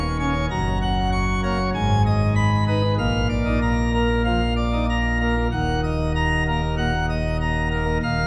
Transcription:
Already playing: D#1 D#2 C#6
0.20 C#4 C#5
0.51 F#1 F#2 A#5
0.82 F#5
1.12 C#6
1.43 A#3 C#5
1.75 G#1 G#2 G#5
2.06 D#5
2.36 B5
2.68 D#4 B4
2.99 A#1 A#2 F5
3.29 D5
3.46 D#4
3.62 A#5
3.94 A#3 A#4
4.25 F3 F5
4.57 D5
4.73 D#4
4.90 A#5
5.20 A#3 A#4
5.52 D#1 D#2 F#5
5.84 D#5
6.15 A#5
6.47 A#3 A#4
6.78 A#2 F#5
7.10 D#5
7.41 A#5
7.71 A#3 A#4
8.03 D#1 D#2 F5

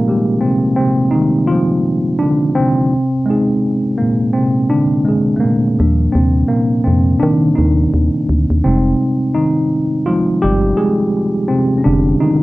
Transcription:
Already playing: A#2 D#3 F3 G#3 A#3 D#4 F4 G4 G#4
0.08 G3 G#3 G4
0.41 C3 C4
0.76 C4
0.80 C3
1.11 G3 G#3 D#4
1.15 D#3
1.47 F4
1.51 F3
2.19 D3 D4
2.55 C4
2.59 C3
3.26 G#3 C4
3.30 D#4 G#4
3.98 A#2 A#3
4.33 C4
4.37 C3
4.70 D3 D4
5.05 G#3 G#4
5.36 A3
5.40 A#2 A#3
5.79 D#2 F3 G3 D4
6.12 D#2 C3 C4
6.48 A#2 A#3
6.84 F2 C3 C4
7.20 D#3 D4
7.55 D#2 D#3 D#4
7.94 D#2
8.29 D2
8.50 D#2
8.64 F1 C3 G3 G#3 C4 D#4
9.34 D#3 D#4
10.06 F3 G3 G#3 D#4 F4
10.42 G1 G3 G4
10.77 G#3 G#4
11.48 C3 C4
11.78 C#4
11.84 F1 D3 D4
12.20 D#3 D#4

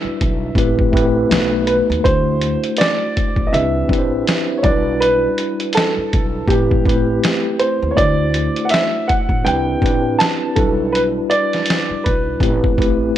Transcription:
Already playing: G3 D4 E4 F#4 B4 E5
0.05 muted upright bass stroke
0.21 B1, kick, closed hi-hat
0.55 A1 A3 C4 E4 G4 B4, kick, closed hi-hat
0.79 kick
0.92 A1 A3 C4 E4 G4 B4, kick
0.97 closed hi-hat
1.29 B1 A3 B3 D#4 F#4 B4, snare, closed hi-hat
1.67 B4, closed hi-hat
1.90 D#2, closed hi-hat
2.03 D2 A3 D4 E4 F#4 C5, kick, closed hi-hat
2.41 closed hi-hat
2.64 closed hi-hat
2.77 D5, closed hi-hat
2.81 snare
3.17 kick, closed hi-hat
3.36 A1, kick
3.47 D#5
3.51 C2 C4 D4 E4 G4 B4 E5, closed hi-hat
3.88 A1 C4 D4 E4 G4 B4, kick
3.93 closed hi-hat
3.99 C5
4.28 snare, closed hi-hat
4.58 C#5
4.62 B1 G3 D4 E4 F#4 B4 D5, kick, closed hi-hat
5.00 B4, closed hi-hat
5.38 closed hi-hat
5.60 closed hi-hat
5.73 A4, closed hi-hat
5.77 snare
5.97 muted upright bass stroke
6.13 B1, kick, closed hi-hat
6.48 A1 A3 C4 E4 G4 B4, kick, closed hi-hat
6.71 kick
6.84 A1 A3 C4 E4 G4 B4, kick
6.89 closed hi-hat
7.24 snare, closed hi-hat
7.59 C5, closed hi-hat
7.82 D#2
7.91 C#5
7.96 D2 A3 D4 E4 F#4 C5 D5, kick, closed hi-hat
8.34 closed hi-hat
8.56 closed hi-hat
8.65 F#5
8.69 E5, closed hi-hat
8.74 snare
9.08 F#5, kick, closed hi-hat
9.29 A1, kick
9.44 C2 C4 D4 E4 G4 B4 G5, closed hi-hat
9.81 A1 C4 D4 E4 G4 B4, kick
9.86 closed hi-hat
10.19 A5, snare, closed hi-hat
10.55 B1 G3 D4 E4 F#4 A4 B4, kick, closed hi-hat
10.92 B4, closed hi-hat
11.30 D5, closed hi-hat
11.53 snare, closed hi-hat
11.66 closed hi-hat
11.70 snare
11.90 muted upright bass stroke
12.04 B1 B4, kick, closed hi-hat
12.40 A1 A3 C4 E4 G4 B4, kick, closed hi-hat
12.64 kick
12.77 A1 A3 C4 E4 G4 B4, kick
12.82 closed hi-hat

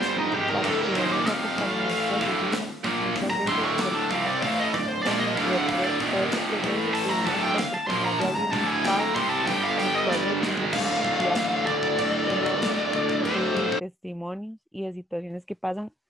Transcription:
Already playing: G1 G2 D3 G3
0.01 C5, snare
0.16 D#4, high tom
0.31 G#1 G#2 D#3 G#3 G4, mid tom
0.48 A#4, floor tom
0.63 D1 D2 A2 D3 A4, kick, crash
0.82 A#4
0.95 D#1 D#2 A#2 D#3 C5, kick, open hi-hat
1.12 D5
1.26 F1 F2 C3 F3 F5, snare, open hi-hat
1.57 A1 A2 E3 A3, kick, open hi-hat
1.90 open hi-hat
2.21 D1 D2 A2 D3, kick, open hi-hat
2.52 snare, open hi-hat
2.84 A#1 A#2 F3 A#3, kick, open hi-hat
3.16 D1 D2 A2, kick, open hi-hat
3.30 A#5
3.47 D1 D2 A2 D3 C6, kick, open hi-hat
3.65 C#6
3.78 D6, snare, open hi-hat
3.94 A5
4.10 C2 C3 G3 C4 F5, kick, open hi-hat
4.27 D5
4.42 A1 A2 E3 A3 F5, kick, open hi-hat
4.60 D#5
4.73 D1 D2 A2 D5, kick, open hi-hat
4.88 C5
5.03 A#1 A#2 F3 A#3 D5, open hi-hat
5.07 snare
5.20 D#5
5.35 D1 D2 A2 D3 F5, kick, open hi-hat
5.52 F#5
5.67 D1 D2 A2 D3 F5, kick, open hi-hat
5.83 D5
6.00 D#1 D#2 A#2 D#3, kick, open hi-hat
6.30 F1 F2 C3 F3, snare, open hi-hat
6.63 A1 A2 E3 A3, kick, open hi-hat
6.94 A5, open hi-hat
7.09 A#5
7.26 D1 D2 A2 D3 A5, kick, open hi-hat
7.42 G5
7.58 F5, snare, open hi-hat
7.74 A5
7.87 A#1 A#2 F3 C6, kick, open hi-hat
7.91 A#3
8.05 A#5
8.20 D1 D2 A2 A5, kick, open hi-hat
8.36 A#5
8.52 D1 D2 A2 D3 A5, kick, open hi-hat
8.68 G#5
8.85 G5, snare, open hi-hat
8.99 A#5
9.15 C2 C3 G3 C4 C6, kick, open hi-hat
9.30 A5
9.46 G1 G2 D3 G3 G5, kick, open hi-hat
9.64 F5
9.79 G5, open hi-hat
9.95 D#5
10.10 D5, snare
10.40 G#1 G#2 D#3 G#3, snare
10.57 floor tom
10.72 D1 D2 A2 D3 D5 F5, kick, crash
11.04 D1, kick
11.20 kick
11.35 A1, snare, crash
11.66 D2 A4 D5, kick
11.83 kick
11.99 D1 D2 A2 D3, kick, crash
12.29 D1 D2 A2 D3, kick
12.46 kick
12.62 D1 D2 A2 D3, snare, crash
12.93 D2, kick
13.09 kick
13.24 D1 D2 A2 D3 A4 C5, kick, crash
13.57 kick
13.72 kick

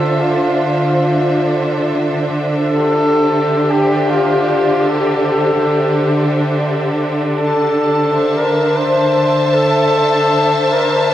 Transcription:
Already playing: D3 D4 F4 A4 C5 E5
0.20 F4
2.54 A4
2.73 G4
3.71 G4
4.10 F4
4.88 A4
7.20 A4
7.43 A5
7.98 C5
8.14 E5
8.37 A#4
8.76 C5
9.54 A4
10.72 A#4

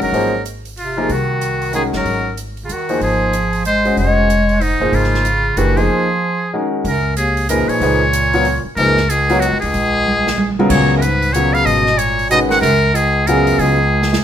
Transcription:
Already playing: D#3 G#3 C#4 F#4 A#4
0.00 G1 F#3 A#4, open hi-hat
0.12 G#1 F3 A#3 D#4 G#4 C5, open hi-hat
0.46 closed hi-hat
0.65 open hi-hat
0.77 C3 F4, open hi-hat
0.97 F3 A#3 D#4 G#4 A#4
1.09 C2 D#3 F#4, open hi-hat
1.41 closed hi-hat
1.62 open hi-hat
1.73 D#3 G#3 C#4 F#4 G#4 A#4, closed hi-hat
1.92 G1 F#3 A#4, snare
2.05 G#1, open hi-hat
2.37 closed hi-hat
2.57 open hi-hat
2.64 C#3 F4
2.69 D#2 D#3 F#4, closed hi-hat
2.89 F3 A#3 D#4 G#4 C5, open hi-hat
3.01 G#1 F3 G#4, open hi-hat
3.33 closed hi-hat
3.53 open hi-hat
3.65 G#3 C5, closed hi-hat
3.85 G#3 C#4 F#4 C5 D#5, open hi-hat
3.97 F1 G#3 C#5, open hi-hat
4.30 closed hi-hat
4.49 open hi-hat
4.61 G#2 D#4, open hi-hat
4.80 F#1 F3 A#3 D#4 G#4 C5
4.92 G#1 C#3 F4, open hi-hat
5.04 snare
5.14 snare
5.25 closed hi-hat
5.57 F#1 D#3 E3 A3 D4 F#4 G4 B4, closed hi-hat
5.76 F3 A#3 D#4 G#4 C5, open hi-hat
6.54 D#3 G#3 C#4 F#4 A#4
6.84 C#2 F#2 A#4, open hi-hat
7.17 D#2 G#4, closed hi-hat
7.37 open hi-hat
7.49 F#2 A#2 F3 D#4 G#4 A#4 B4, closed hi-hat
7.68 A#2 C#5, muted upright bass stroke, open hi-hat
7.80 C#2 F3 A#3 D#4 G#4 B4, open hi-hat
8.13 closed hi-hat
8.33 F#3 B3 F4 A#4 C#5, open hi-hat
8.45 open hi-hat
8.65 muted upright bass stroke
8.76 C#2 F#2 F3 A#3 D#4 G#4 A#4 B4, open hi-hat
8.97 snare
9.09 C#2 G#4, closed hi-hat
9.30 F#3 B3 F4 A#4 C#5, open hi-hat
9.40 C#2 F#4, closed hi-hat
9.52 F#2
9.60 C#2 D2 G#4, open hi-hat
9.73 A#1, open hi-hat
10.06 high tom
10.27 snare
10.38 high tom
10.59 C#3 F#3 B3 F4 A#4, high tom
10.69 C#2 A#2 C#5, kick, crash
10.97 F#2 G#2 A#4
11.02 B4, closed hi-hat
11.22 open hi-hat
11.33 A#2 C#3 F#3 B3 F4 A#4 C#5, closed hi-hat
11.53 C#3 F5, open hi-hat
11.64 G#1 B2 D#5, open hi-hat
11.86 snare
11.97 A#2 C#5, closed hi-hat
12.19 open hi-hat
12.29 B2 D#3 G#3 C#4 F#4 B4 D#5, closed hi-hat
12.49 D#3 F#5, snare, open hi-hat
12.60 C#2 F#2 A#4, open hi-hat
12.94 C#2 G#4, closed hi-hat
13.27 F#2 C#3 F#3 B3 F4 G#4 A#4, closed hi-hat
13.47 open hi-hat
13.58 C#2 G#4, open hi-hat
14.02 snare
14.13 snare

